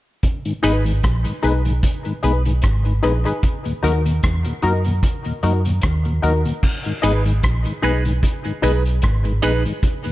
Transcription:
0.23 kick, closed hi-hat
0.45 G#2 D#3, closed hi-hat
0.63 G#1 G#3 B3 D#4 G#4 B4, closed hi-hat
0.86 G#2 D#3, closed hi-hat
1.03 A#1, kick, cross-stick, closed hi-hat
1.25 G#2 D#3, closed hi-hat
1.43 B1 G#3 B3 D#4 G#4 B4, closed hi-hat
1.65 G#2 D#3, closed hi-hat
1.83 kick, closed hi-hat
2.05 G#2 D#3, closed hi-hat
2.23 B1 G#3 B3 D#4 G#4 B4, closed hi-hat
2.45 G#2 D#3, closed hi-hat
2.62 G#1, kick, cross-stick, closed hi-hat
2.85 G#2 D#3, closed hi-hat
3.02 A#1 G#3 B3 D#4 G#4 B4, cross-stick, closed hi-hat
3.25 G#2 D#3 D#4 G#4 B4, closed hi-hat
3.43 kick, closed hi-hat
3.65 D#2 A#2, closed hi-hat
3.83 D#2 F#3 A#3 D#4 F#4 A#4, closed hi-hat
4.05 D#2 A#2, closed hi-hat
4.23 E2, kick, cross-stick, closed hi-hat
4.45 D#2 A#2, closed hi-hat
4.62 F#2 F#3 A#3 D#4 F#4 A#4, closed hi-hat
4.84 D#2 A#2, closed hi-hat
5.03 kick, closed hi-hat
5.25 D#2 A#2, closed hi-hat
5.43 F#2 F#3 A#3 D#4 F#4 A#4, closed hi-hat
5.65 D#2 A#2, closed hi-hat
5.82 D#2, kick, cross-stick, closed hi-hat
6.05 D#2 A#2, closed hi-hat
6.22 D#2 F#3 A#3 D#4 F#4 A#4, closed hi-hat
6.45 D#2 A#2, closed hi-hat
6.63 kick, crash
6.85 G#2 D#3, closed hi-hat
7.02 G#1 G#3 B3 D#4 G#4 B4, closed hi-hat
7.25 G#2 D#3, closed hi-hat
7.43 A#1, kick, cross-stick, closed hi-hat
7.65 G#2 D#3, closed hi-hat
7.82 B1 G#3 B3 D#4 G#4 B4, closed hi-hat
8.05 G#2 D#3, closed hi-hat
8.23 kick, closed hi-hat
8.45 G#2 D#3, closed hi-hat
8.62 B1 G#3 B3 D#4 G#4 B4, closed hi-hat
8.85 closed hi-hat
9.02 G#1, kick, cross-stick, closed hi-hat
9.25 G#2 D#3, closed hi-hat
9.42 A#1 G#3 B3 D#4 G#4 B4, closed hi-hat
9.65 G#2 D#3, closed hi-hat
9.83 kick, closed hi-hat
10.05 D#2 A#2, closed hi-hat

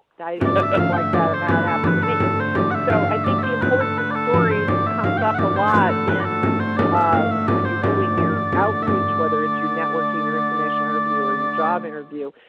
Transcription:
0.41 D3 A3 D5, frame drum
0.59 frame drum
0.63 E5
0.77 F5, frame drum
0.93 E5 G5
1.13 D5, frame drum
1.33 C5
1.47 D5, frame drum
1.51 B4
1.67 A4, frame drum
1.84 B4 D5, frame drum
2.02 A4
2.20 frame drum
2.40 C5
2.55 D5, frame drum
2.71 E5 F#5, frame drum
2.90 F5, frame drum
3.09 E5
3.24 D5, frame drum
3.39 E5
3.43 C5
3.62 B4, frame drum
3.80 A4
3.98 B4
4.11 D5
4.15 A4
4.34 frame drum
4.51 C5
4.68 D3 A3 D5, frame drum
4.87 E5, frame drum
5.04 F5, frame drum
5.17 G5
5.22 E5
5.34 F#5
5.38 D5, frame drum
5.56 C5
5.69 B4 D5
5.74 frame drum
5.89 A4, frame drum
6.08 B4, frame drum
6.20 D5
6.24 A4
6.43 frame drum
6.60 C5
6.76 D5, frame drum
6.95 E5, frame drum
7.13 F5, frame drum
7.31 E5
7.48 D5, frame drum
7.65 C5
7.82 D5, frame drum
8.17 frame drum
8.52 frame drum
8.83 E5
8.87 D3 A3 D5, frame drum

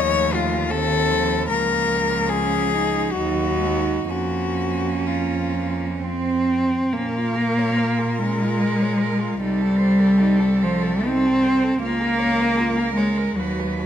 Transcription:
Already playing: D#2 F3 A3
0.00 C#5
0.35 F4
0.71 D#3 C4 A4
1.11 F3
1.49 C#2 F3 A#3 A#4
2.29 C#4 G#4
2.74 D#4
3.12 D#2 F#3 F#4
3.16 D#4
3.59 G#3
4.07 F2 A#3 C#4 F#4
5.07 F4
6.02 C4
6.92 A#2 A#3 C#4 A#4
7.16 F4
7.35 A#4
7.58 C#5
7.76 A#4
8.00 F4
8.18 G#3 C#4
8.42 F4
8.61 A#4
8.82 C#5
9.00 A#4
9.20 F4
9.40 C2 G3 D#4 A4
9.61 A4
9.79 C5
10.00 A4
10.19 D#4
10.39 A4
10.62 F3 C5
10.83 A4
11.04 C4 D#4
11.26 A4
11.43 C5
11.63 A4
11.80 C#2 A#3 F4
11.84 A#4
12.01 A#4
12.19 C#5
12.41 A#4
12.58 F4
12.79 A#4
12.96 G#3 C#5
13.17 A#4
13.36 D#2 F#3 F#4
13.40 B4
13.59 B4
13.79 F#4

